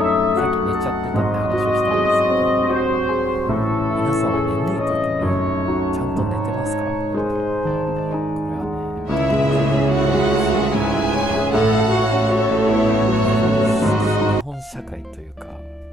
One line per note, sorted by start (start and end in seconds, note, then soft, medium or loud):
0.00 1.12 F#2 medium
0.00 0.19 F#3 medium
0.00 1.12 A3 medium
0.00 1.12 D#4 medium
0.00 0.62 D#4 soft
0.00 0.37 F#4 soft
0.00 0.22 A4 medium
0.00 1.11 A4 medium
0.00 0.39 E5 medium
0.00 0.94 D#6 medium
0.37 0.96 F#3 medium
0.37 0.97 D#4 medium
0.37 1.00 F#4 medium
0.37 1.16 F#5 medium
0.37 0.97 A5 medium
0.74 1.14 A4 medium
1.14 1.77 G#1 medium
1.14 3.45 G#2 medium
1.14 1.76 G#2 medium
1.14 3.50 F#3 medium
1.14 3.50 C4 medium
1.14 3.50 F#4 medium
1.14 2.67 D#5 loud
1.14 3.50 C6 medium
1.53 2.15 F#4 medium
1.91 2.51 F#3 medium
1.91 2.51 C4 medium
1.91 2.54 G#4 medium
1.91 2.51 G#5 medium
2.30 2.94 C4 medium
2.69 3.30 F#3 medium
2.69 3.30 C4 medium
2.69 3.33 F#4 medium
2.69 3.50 C5 medium
2.69 3.30 G#5 medium
3.09 3.50 G#4 medium
3.48 4.17 A1 medium
3.48 5.18 A2 medium
3.48 4.17 A2 medium
3.48 5.20 E3 medium
3.48 5.23 C#4 medium
3.48 4.92 E4 medium
3.48 4.76 A4 medium
3.48 4.93 C#6 medium
3.91 4.60 E4 soft
4.34 5.01 E3 medium
4.34 5.01 C#4 medium
4.34 5.04 G#4 medium
4.34 5.01 G#5 medium
4.79 5.23 C#4 soft
4.79 5.23 D#5 medium
5.21 5.97 F#1 medium
5.21 6.13 F#2 medium
5.21 5.97 F#2 medium
5.21 5.91 D#3 soft
5.21 6.15 A3 soft
5.21 8.68 D#4 medium
5.21 5.92 D#4 soft
5.21 8.69 D#4 medium
5.21 5.99 C#5 medium
5.21 7.11 A5 soft
5.21 5.93 A5 soft
5.68 6.12 D#4 soft
5.68 6.12 F#4 soft
6.15 6.96 G#1 soft
6.15 6.96 G#2 medium
6.15 9.04 G#2 soft
6.15 8.73 G#3 soft
6.15 7.14 C#5 medium
6.66 7.45 D#4 soft
7.14 7.89 D#3 soft
7.14 7.93 G#3 soft
7.14 7.89 D#4 soft
7.14 8.13 C5 medium
7.14 7.89 G#5 soft
7.14 7.67 G#5 soft
7.65 8.42 D#3 soft
7.65 8.14 A5 medium
8.12 8.86 D#3 soft
8.12 8.85 D#4 soft
8.12 8.90 D#4 soft
8.12 8.86 G#5 soft
8.12 8.62 G#5 soft
8.60 9.08 G#3 soft
8.60 9.07 F#5 soft
9.07 11.48 C#2 medium
9.07 11.48 C#3 medium
9.07 9.47 E4 medium
9.07 9.28 E4 medium
9.07 9.28 C#5 medium
9.07 9.87 E5 medium
9.30 9.63 G#3 soft
9.30 9.51 G#4 soft
9.30 9.51 E5 soft
9.50 9.71 E4 soft
9.50 9.84 E4 medium
9.50 9.91 G#4 medium
9.50 9.71 C#5 soft
9.72 10.03 C#4 medium
9.72 9.92 G#4 medium
9.72 9.92 E5 soft
9.91 10.24 E4 soft
9.91 10.11 E4 soft
9.91 10.72 F#4 medium
9.91 10.10 C#5 medium
9.91 10.72 F#5 medium
10.12 10.44 G#3 medium
10.12 10.31 G#4 soft
10.12 10.31 E5 soft
10.29 10.52 A3 soft
10.29 10.51 E4 medium
10.29 10.50 C#5 medium
10.51 10.85 G#3 medium
10.51 10.72 G#4 soft
10.51 10.72 E5 soft
10.71 11.05 G#2 medium
10.71 10.90 E4 medium
10.71 11.12 E4 medium
10.71 10.90 C#5 soft
10.71 11.52 G#5 loud
10.92 11.25 G#3 soft
10.92 11.12 G#4 soft
10.92 11.12 E5 medium
11.12 11.45 C#4 medium
11.12 11.32 E4 soft
11.12 11.51 G#4 medium
11.12 11.32 C#5 soft
11.31 11.53 G#3 medium
11.31 11.51 G#4 medium
11.31 11.51 E5 medium
11.51 13.79 A1 medium
11.51 13.79 A2 medium
11.51 13.81 A2 medium
11.51 11.91 A4 medium
11.51 11.70 A4 medium
11.51 11.70 C#5 medium
11.51 12.28 F#5 loud
11.71 12.04 A3 medium
11.71 11.91 F#4 soft
11.71 11.91 A4 soft
11.91 12.29 F#4 medium
11.91 12.22 F#4 medium
11.91 12.11 A4 soft
11.91 12.10 C#5 medium
12.12 12.42 C#4 medium
12.12 12.30 F#4 medium
12.12 12.30 A4 medium
12.29 12.61 F#4 medium
12.29 12.68 A4 medium
12.29 12.48 A4 medium
12.29 13.83 C#5 loud
12.29 12.48 C#5 medium
12.51 12.80 A3 medium
12.51 12.69 F#4 medium
12.51 12.69 A4 medium
12.67 12.88 B3 soft
12.67 13.05 E4 medium
12.67 12.88 A4 medium
12.67 12.88 C#5 medium
12.89 13.18 A3 medium
12.89 13.07 F#4 medium
12.89 13.08 A4 medium
13.06 13.37 F#3 medium
13.06 14.41 F#4 medium
13.10 13.26 A4 medium
13.10 13.26 C#5 medium
13.25 13.56 A3 medium
13.25 13.46 F#4 medium
13.25 13.46 A4 medium
13.46 13.76 C#4 medium
13.46 13.66 A4 medium
13.46 13.65 C#5 medium
13.64 13.83 A3 soft
13.68 13.86 F#4 medium
13.68 13.86 A4 medium
13.82 14.41 G#1 medium
13.82 14.41 G#2 medium
13.82 14.41 D#5 medium
13.86 14.03 C4 medium
13.86 14.03 C5 medium
14.04 14.35 G#3 soft
14.04 14.25 D#4 soft
14.04 14.25 D#5 soft
14.21 14.41 D#4 medium
14.26 14.41 C4 medium
14.26 14.41 C5 medium